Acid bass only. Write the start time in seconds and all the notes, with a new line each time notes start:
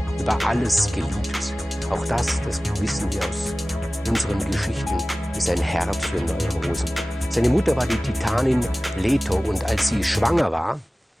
0.07 C#2
0.30 C#2
0.41 C#2
0.54 C#3
0.64 C#2
0.77 G#2
0.88 E2
1.01 C#3
1.11 B1
1.58 C#2
1.82 C#2
1.94 C#2
2.18 C#2
2.29 C#2
2.41 C#3
2.52 C#2
2.65 G#2
2.75 E2
2.88 C#3
2.99 B1
3.46 C#2
3.69 C#2
3.82 C#2
4.05 C#2
4.16 C#2
4.29 C#3
4.39 C#2
4.52 G#2
4.63 E2
4.76 C#3
4.86 B1
5.33 C#2
5.57 C#2
5.70 C#2
5.93 C#2
6.04 C#2
6.16 C#3
6.27 C#2
6.40 G#2
6.50 E2
6.63 C#3
6.74 B1
7.21 C#2
7.44 C#2
7.57 C#2
7.80 C#2
7.91 C#2
8.04 C#3
8.14 C#2
8.27 G#2
8.38 E2
8.51 C#3
8.61 B1
9.08 C#2
9.32 C#2
9.45 C#2
9.68 C#2
9.79 C#2
9.91 C#3
10.02 C#2
10.15 G#2
10.25 E2